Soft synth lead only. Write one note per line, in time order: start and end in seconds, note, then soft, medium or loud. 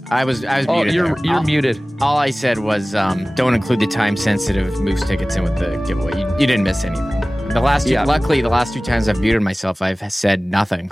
3.65 4.16 A4 medium
4.19 4.48 A#4 medium
4.46 5.03 A4 loud
5.02 5.46 C#5 loud
5.45 6.68 D5 loud
6.67 7.23 E5 loud
7.22 8.06 C#5 loud
8.05 8.14 A4 loud
8.12 8.22 G4 medium
8.21 8.59 A4 loud
8.60 8.88 A#4 medium
8.87 9.35 A4 loud